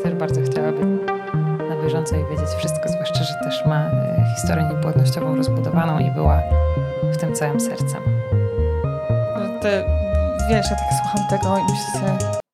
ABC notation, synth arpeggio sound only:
X:1
M:4/4
L:1/8
Q:1/4=116
K:Cdor
V:1 name="Synth arpeggio sound" clef=bass
F, C, B, G, G E, E C, | [K:Fm] F,, F,, E, F, C, C E, C, | B,, F,, E, C, C B,, F, C, | E,, E,, D, E, B,, B, D, B,, |
A,, E,, D, B,, B, _G,, E,, E,, | D,, D,, C, D, A,, A, C, A,, |]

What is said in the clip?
też bardzo chciała być na bieżąco i wiedzieć wszystko, zwłaszcza, że też ma y, historię niepłodnościową rozbudowaną i była w tym całym sercem. W ogóle wiesz, ja tak słucham tego i myślę sobie,